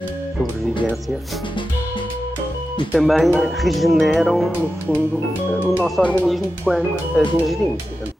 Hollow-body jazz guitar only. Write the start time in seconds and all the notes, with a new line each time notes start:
0.36 E3 D4 G#4 C#5
0.76 E3 D4 G#4 C#5
1.32 E3 D4 G#4 C#5
2.38 E3 D4 G#4 C#5
3.18 E3 D4 G#4 C#5
4.40 E3 D4 G#4 C#5
5.24 C#4 F#4
6.84 E3 D4 G#4 C#5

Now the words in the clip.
sobrevivência, e também regeneram, no fundo, o nosso organismo quando as ingerimos. Portanto,